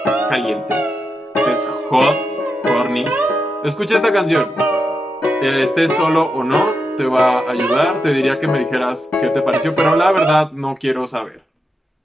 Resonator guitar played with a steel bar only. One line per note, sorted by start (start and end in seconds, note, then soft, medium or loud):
0.07 0.67 D#5 medium
0.07 0.70 F#5 medium
0.71 1.31 C#5 medium
0.71 1.36 E5 medium
1.36 1.97 G#4 medium
1.36 1.86 D#5 medium
1.86 2.01 C#5 medium
2.01 2.61 G#4 medium
2.01 2.51 C#5 medium
2.51 2.66 B4 medium
2.66 3.02 G#4 medium
2.66 3.05 B4 medium
3.06 4.31 B4 medium
3.06 4.33 D#5 medium
4.35 4.42 B4 medium
4.35 4.41 D#5 medium
4.59 5.20 A#4 medium
4.59 5.26 C#5 medium
5.24 5.84 F#4 medium
5.24 5.90 B4 medium
5.90 6.49 F#4 medium
5.90 6.55 A#4 medium
6.54 7.14 D#4 medium
6.54 7.19 G#4 medium
7.19 7.55 F#4 medium
7.19 7.59 B4 medium
7.59 9.48 C#5 medium
7.59 9.57 E5 medium
9.53 9.59 A#4 medium
9.53 9.60 C#5 medium
9.78 10.14 B4 medium
9.78 10.16 D#5 loud
10.17 10.36 D#5 medium
10.17 10.36 G5 loud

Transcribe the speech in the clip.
caliente, estés hot, horny, escucha esta canción. Eh, estés solo o no, te va a ayudar. Te diría que me dijeras qué te pareció, pero la verdad no quiero saber.